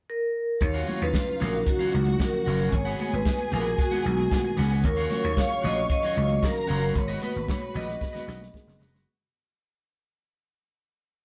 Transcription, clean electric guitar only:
0.61 muted clean electric guitar stroke soft
0.74 0.86 F#4 medium
0.74 0.87 C#5 medium
0.74 0.88 F5 medium
0.87 1.01 F#4 medium
0.87 1.01 C#5 medium
0.87 1.00 F5 medium
1.01 muted clean electric guitar stroke soft
1.27 muted clean electric guitar stroke soft
1.40 1.57 F#4 medium
1.40 1.53 C#5 medium
1.40 1.52 F5 medium
1.54 muted clean electric guitar stroke soft
1.67 muted clean electric guitar stroke soft
1.79 1.93 F#4 medium
1.79 1.93 C#5 medium
1.79 1.94 F5 medium
1.94 muted clean electric guitar stroke soft
2.07 muted clean electric guitar stroke soft
2.20 muted clean electric guitar stroke soft
2.34 muted clean electric guitar stroke soft
2.46 2.60 F#4 medium
2.46 2.59 C#5 medium
2.46 2.58 F5 medium
2.59 2.72 F#4 medium
2.59 2.72 C#5 medium
2.59 2.73 F5 medium
2.72 muted clean electric guitar stroke soft
2.85 2.98 G#4 medium
2.85 2.99 B4 medium
2.85 2.99 F#5 medium
2.99 3.12 G#4 medium
2.99 3.12 B4 medium
2.99 3.11 F#5 medium
3.12 muted clean electric guitar stroke medium
3.39 muted clean electric guitar stroke medium
3.52 3.72 G#4 medium
3.52 3.65 B4 medium
3.52 3.64 F#5 medium
3.65 muted clean electric guitar stroke soft
3.79 muted clean electric guitar stroke soft
3.91 4.03 G#4 medium
3.91 4.04 B4 medium
3.91 4.05 F#5 medium
4.04 muted clean electric guitar stroke soft
4.19 muted clean electric guitar stroke soft
4.31 muted clean electric guitar stroke soft
4.44 muted clean electric guitar stroke soft
4.57 4.71 G#4 medium
4.57 4.70 B4 medium
4.57 4.70 F#5 medium
4.71 4.84 G#4 soft
4.71 4.84 B4 soft
4.71 4.84 F#5 medium
4.84 muted clean electric guitar stroke soft
4.97 5.10 F#4 medium
4.97 5.11 C#5 medium
4.97 5.12 F5 loud
5.11 5.24 F#4 medium
5.11 5.24 C#5 medium
5.11 5.23 F5 medium
5.24 muted clean electric guitar stroke soft
5.50 muted clean electric guitar stroke soft
5.62 5.80 F#4 medium
5.62 5.77 C#5 medium
5.62 5.76 F5 medium
5.77 muted clean electric guitar stroke soft
5.90 muted clean electric guitar stroke soft
6.03 6.16 F#4 medium
6.03 6.16 C#5 medium
6.03 6.17 F5 medium
6.17 muted clean electric guitar stroke soft
6.29 muted clean electric guitar stroke soft
6.42 muted clean electric guitar stroke soft
6.55 muted clean electric guitar stroke soft
6.67 6.81 F#4 medium
6.67 6.81 C#5 medium
6.67 6.80 F5 medium
6.81 6.93 F#4 soft
6.81 6.94 C#5 soft
6.81 6.95 F5 medium
6.95 muted clean electric guitar stroke soft
7.08 7.20 F#4 medium
7.08 7.21 B4 medium
7.08 7.22 D#5 medium
7.22 7.35 F#4 medium
7.22 7.35 B4 medium
7.22 7.34 D#5 medium
7.35 muted clean electric guitar stroke soft
7.62 muted clean electric guitar stroke medium
7.74 7.91 F#4 medium
7.74 7.87 B4 medium
7.74 7.86 D#5 medium
7.87 muted clean electric guitar stroke soft
8.00 muted clean electric guitar stroke soft
8.13 8.25 F#4 medium
8.13 8.26 B4 medium
8.13 8.27 D#5 medium
8.26 8.40 F#4 medium
8.26 8.41 B4 medium
8.26 8.40 D#5 medium
8.41 muted clean electric guitar stroke soft
8.53 muted clean electric guitar stroke soft
8.67 muted clean electric guitar stroke soft
8.79 8.93 F#4 medium
8.79 8.93 B4 medium
8.79 8.91 D#5 medium
8.92 9.07 F#4 medium
8.92 9.07 B4 medium
8.92 9.06 D#5 medium

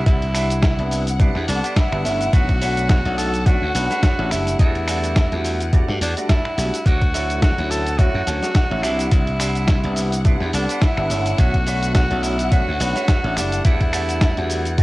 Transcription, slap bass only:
0.07 0.73 C2 medium
0.79 1.30 C2 loud
1.36 1.45 E2 loud
1.48 1.61 C2 loud
1.92 2.02 G1 loud
2.05 2.27 G1 medium
2.33 3.00 B1 loud
3.05 3.56 B1 loud
3.62 3.72 D2 loud
3.75 3.87 B1 loud
4.19 4.33 A1 loud
4.31 4.54 F#1 medium
4.59 5.26 E2 loud
5.32 5.83 E2 loud
5.89 5.98 G2 loud
6.01 6.13 E2 loud
6.58 6.70 B1 medium
6.86 7.53 D2 medium
7.58 8.09 D2 medium
8.15 8.24 F#2 medium
8.27 8.40 D2 loud
8.71 8.84 A1 loud
8.84 9.07 C2 medium
9.12 9.79 C2 loud
9.84 10.35 C2 loud
10.41 10.51 E2 medium
10.53 10.66 C2 loud
10.97 11.07 G1 loud
11.10 11.33 G1 medium
11.39 12.05 B1 medium
12.11 12.62 B1 loud
12.68 12.78 D2 medium
12.80 12.93 B1 loud
13.24 13.39 A1 loud
13.37 13.60 F#1 medium
13.65 14.32 E2 loud
14.38 14.82 E2 loud

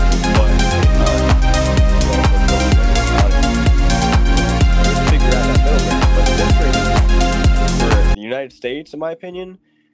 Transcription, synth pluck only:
0.24 0.33 G#5 medium
0.36 0.56 G#5 loud
0.59 0.69 G5 loud
0.71 0.81 G#5 medium
0.83 1.04 D#5 loud
1.06 1.39 D#5 loud
1.42 1.51 G5 medium
1.54 1.74 D#5 loud
1.77 1.98 D#5 loud
2.13 2.22 G5 medium
2.24 2.45 G5 loud
2.48 2.58 F5 loud
2.60 2.70 G5 medium
2.72 2.93 F5 loud
2.95 3.28 F5 loud
3.31 3.40 G#5 medium
3.43 3.63 F5 loud
3.66 3.87 F5 medium
3.90 3.99 G5 medium
4.02 4.12 G5 loud
4.13 4.22 G5 medium
4.25 4.35 G5 medium
4.37 4.58 G5 loud
4.61 4.82 F5 loud
4.84 5.17 F5 loud
5.20 5.29 G#5 medium
5.32 5.52 F5 loud
5.55 5.76 F5 loud
5.91 6.00 G#5 medium
6.02 6.23 G#5 loud
6.26 6.36 G5 loud
6.38 6.48 G#5 loud
6.50 6.71 F5 loud
6.73 7.06 F5 loud
7.09 7.18 G#5 medium
7.21 7.41 F5 loud
7.44 7.65 F5 medium
7.80 7.89 G#5 medium
7.92 8.12 G#5 loud

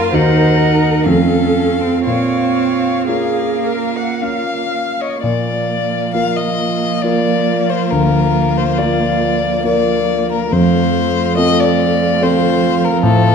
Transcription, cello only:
0.00 0.15 F4 medium
0.13 1.07 D#4 medium
1.05 1.82 C#4 medium
1.81 2.03 C4 soft
2.04 3.09 C4 medium
3.07 4.74 A#3 soft
5.22 10.47 F3 soft
10.52 13.35 F3 soft

